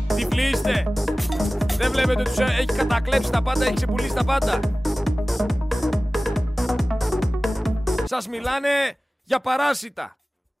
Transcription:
0.10 G#1 G#3, open hi-hat
0.21 F#1, closed hi-hat
0.32 D#4, kick, closed hi-hat
0.53 G#1 D#4, cross-stick, open hi-hat
0.65 G#1 G#3, closed hi-hat
0.75 kick, closed hi-hat
0.86 G#3
0.96 G#1, open hi-hat
1.08 G#1 D#4, cross-stick
1.18 kick, closed hi-hat
1.29 D#4
1.40 G#1 G#3, open hi-hat
1.51 G#1, closed hi-hat
1.61 G#3, kick, closed hi-hat
1.83 A#1 D#4, open hi-hat
1.94 A#1, closed hi-hat
2.04 D#4, kick, closed hi-hat
2.16 G#3
2.26 B1, cross-stick, open hi-hat
2.37 B1 G#3, closed hi-hat
2.47 kick, closed hi-hat
2.59 D#4
2.69 G#1, cross-stick, open hi-hat
2.80 G#1 D#4, cross-stick, closed hi-hat
2.91 G#3, kick, closed hi-hat
3.12 B1 G#3, open hi-hat
3.24 B1, closed hi-hat
3.34 D#4, kick, closed hi-hat
3.55 G#1 D#4, open hi-hat
3.67 F#1 G#3, closed hi-hat
3.77 kick, closed hi-hat
3.89 G#3
3.99 G#1, cross-stick, open hi-hat
4.10 G#1 D#4, closed hi-hat
4.20 kick, closed hi-hat
4.32 D#4
4.42 G#1 G#3, open hi-hat
4.53 G#1, cross-stick, closed hi-hat
4.63 G#3, kick, closed hi-hat
4.85 G#1 D#4, open hi-hat
4.96 G#1, closed hi-hat
5.06 D#4, kick, closed hi-hat
5.18 G#3
5.28 A#1, open hi-hat
5.39 A#1 G#3, closed hi-hat
5.50 kick, closed hi-hat
5.61 D#4
5.71 B1, cross-stick, open hi-hat
5.83 B1 D#4, closed hi-hat
5.93 G#3, kick, closed hi-hat
6.14 G#1 G#4, cross-stick, open hi-hat
6.26 G#1, cross-stick, closed hi-hat
6.36 G#3, kick, closed hi-hat
6.58 B1 B3, open hi-hat
6.69 B1 B3, closed hi-hat
6.79 kick, closed hi-hat
6.90 A3
7.01 A1, open hi-hat
7.12 G1 F#4, closed hi-hat
7.22 kick, closed hi-hat
7.34 F#4
7.44 A1 A3, cross-stick, open hi-hat
7.55 A1, closed hi-hat
7.65 A3, kick, closed hi-hat
7.87 A1 F#4, open hi-hat
7.98 A1, cross-stick, closed hi-hat

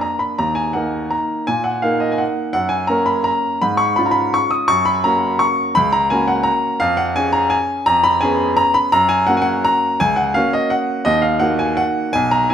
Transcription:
Already playing: A#3 D4 A#4
0.01 A#5
0.19 B5
0.39 D#2 A#5
0.55 G#5
0.73 A#3 D#4 A#4 F#5
1.11 A#5
1.47 A#2 G#5
1.64 F#5
1.82 A#3 D#4 A#4 F5
2.00 D#5
2.12 G#5
2.18 F#5
2.53 F#2 F#5
2.69 G#5
2.87 A#3 C#4 A#4 A#5
3.06 B5
3.24 A#5
3.62 G#2 B5
3.77 C#6
3.96 G#3 C#4 F4 B5
4.06 A#5
4.11 B5
4.34 C#6
4.51 D#6
4.68 F#2 C#6
4.85 B5
5.04 A#3 C#4 F#4 A#5
5.39 C#6
5.75 C#2 B5
5.93 A#5
6.10 A#3 C#4 F#4 G#5
6.28 F#5
6.43 A#5
6.80 F2 F5
6.97 F#5
7.16 C#4 G#4 G#5
7.33 A#5
7.50 G#5
7.86 F2 A#5
8.04 B5
8.21 B3 C#4 G#4 G#5
8.57 A#5
8.74 B5
8.92 F#2 A#5
9.09 G#5
9.27 A#3 C#4 F#4 F#5
9.37 G#5
9.42 F#5
9.65 A#5
10.00 C#2 G#5
10.16 F#5
10.34 A#3 C#4 F#4 F5
10.53 D#5
10.70 F#5
11.05 D#2 D#5
11.22 F5
11.39 A#3 D#4 F#4 F#5
11.59 G#5
11.77 F#5
12.13 B1 G#5
12.31 A#5
12.50 G#5

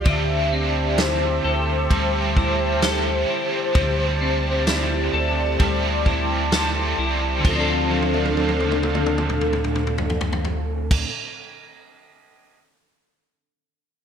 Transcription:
Already playing: F3 A#3 F4 G4 D5
0.05 D2 D3 G3 C4 E4 C5 E5 A5, kick, ride
0.09 A4 E5
0.52 C4 D5
0.98 E4 C5, snare, ride, tambourine
1.44 D2 A4
1.90 D2 G3 C4 E4 A4 C5, kick, ride
2.37 E4, kick
2.82 G3 C4 E4 A4, snare, ride, tambourine
3.30 E4
3.73 D2 D3 G3 C4 D5, kick, ride
3.77 E4 A4
4.21 C4
4.67 E4, snare, ride, tambourine
5.13 D2 A4
5.59 D2 G3 C4 E4 A4, kick, ride
6.06 E4, kick
6.51 G3 C4 E4 A4, snare, ride, tambourine
6.98 C2 E4
7.38 D3
7.44 D2 F3 A3 C4 D4 A4 C5 F5, kick, crash
7.48 C4 F4 A4
7.55 D4
7.60 A4
7.91 high tom
8.02 high tom
8.14 high tom
8.25 high tom
8.37 high tom
8.49 high tom
8.60 mid tom
8.72 mid tom
8.83 mid tom
8.95 mid tom
9.06 mid tom
9.18 mid tom
9.29 mid tom
9.41 mid tom
9.53 mid tom
9.64 mid tom
9.75 mid tom
9.87 mid tom
9.98 floor tom
10.10 floor tom
10.21 floor tom
10.33 floor tom
10.45 floor tom
10.91 kick, crash

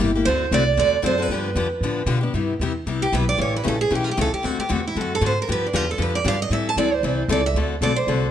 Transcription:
0.00 G1 E4 G4
0.15 A#3 E4 G4
0.25 D2 D3 A3 C4 F#4 A4 C5
0.51 C2 D3 A3 C4 F#4 A4 D5
0.77 E2 D3 A3 C4 F#4 A4 D5
1.02 F#2 D3 A3 C4 F#4 A4 C5
1.18 C4 F#4 A4
1.22 B4
1.28 G2 D3 F3 B3 D4 G4
1.55 F2 D3 F3 B3 D4 G4
1.81 A2 D3 F3 B3 D4 G4
2.06 B2 D3 F3 B3 D4 G4
2.21 B3 D4 G4
2.34 G2 C3 G3 B3 E4 G4
2.59 E2 C3 G3 B3 E4 G4
2.86 C2 C3 G3 B3 E4 G4
3.02 G4
3.12 B1 C3 G3 B3 E4 G4 B4
3.29 D5
3.38 A1 C#3 E3 A3 C#4 G4 C#5
3.56 B4
3.64 A#1 C#3 E3 A3 C#4 G4
3.68 A4
3.81 G#4
3.90 B1 C#3 E3 A3 C#4 G4
3.95 G4
4.04 F4
4.11 G4
4.17 C#2 C#3 E3 A3 C#4 G4 A4
4.33 G4, muted upright bass stroke
4.43 D2 D3 A3 C4 F#4 A4
4.58 G4, muted upright bass stroke
4.69 E2 D3 A3 C4 F#4 A4
4.87 E4
4.95 F#2 D3 A3 C4 F#4 A4
5.01 F#4
5.15 A4
5.21 G#2 D3 A3 C4 F#4 A4
5.26 C5
5.42 A#4
5.48 G2 D3 F3 B3 D4 G4
5.52 B4
5.66 D4
5.73 E2 D3 F3 B3 D4 F4 G4
5.91 A4
5.98 F2 D3 F3 B3 D4 G4 B4
6.15 D5
6.24 G2 D3 F3 B3 D4 G4 F5
6.42 D#5
6.50 A2 E3 G3 C4 E4 A4 E5
6.69 A5
6.76 D2 E3 G3 C4 E4 A4 D5
6.93 C5
7.03 C2 E3 G3 C4 E4 A4
7.28 C#2 E3 G3 C4 E4 A4
7.32 D5
7.46 E5
7.54 D2 D3 A3 C4 F#4 A4
7.81 B1 D3 A3 C4 F#4 A4 D5
7.96 C5
8.07 C2 D3 A3 C4 F#4 A4

